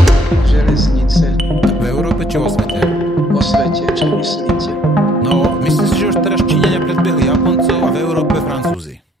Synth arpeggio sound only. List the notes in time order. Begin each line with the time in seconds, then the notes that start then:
0.08 F4
0.31 F3
0.68 D#3
0.79 G#3
1.16 F3
1.51 D#3
1.63 G#3
1.98 F3
2.35 D#3
2.46 G#3
2.83 F3
3.17 D#3
3.30 G#3
3.65 F3
4.02 D#3
4.12 G#3
4.49 F3
4.84 D#3
4.97 G#3
5.31 F3
5.68 D#3
5.79 G#3
6.16 F3
6.50 D#3
6.64 G#3
6.98 F3
7.46 F3
7.83 G3
8.17 D#3
8.30 G#3
8.65 F3